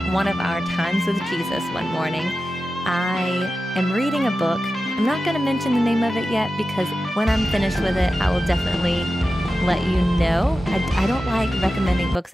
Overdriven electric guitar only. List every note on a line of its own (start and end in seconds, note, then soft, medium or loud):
0.00 1.19 F2 medium
0.00 1.19 C3 medium
0.00 1.18 F3 loud
1.19 1.43 F2 medium
1.19 1.44 C3 medium
1.19 1.43 F3 medium
1.44 3.13 F2 loud
1.44 3.13 C3 loud
1.44 3.14 F3 loud
3.14 4.83 C3 loud
3.14 4.84 G3 loud
3.14 4.84 C4 loud
4.86 5.08 C3 medium
4.86 5.09 G3 loud
4.86 5.09 C4 loud
5.09 6.77 G2 medium
5.09 6.78 D3 loud
5.09 6.79 G3 loud
6.78 7.01 G2 medium
6.78 7.02 D3 medium
6.78 7.02 G3 loud
7.26 8.95 F2 loud
7.26 8.96 C3 medium
7.26 8.95 F3 loud
8.96 9.21 F2 medium
8.96 9.20 C3 medium
8.96 9.19 F3 medium
9.22 10.90 F2 medium
9.22 10.90 C3 medium
9.22 10.91 F3 loud
10.91 12.15 C3 medium
10.91 12.15 G3 loud
10.91 12.15 C4 loud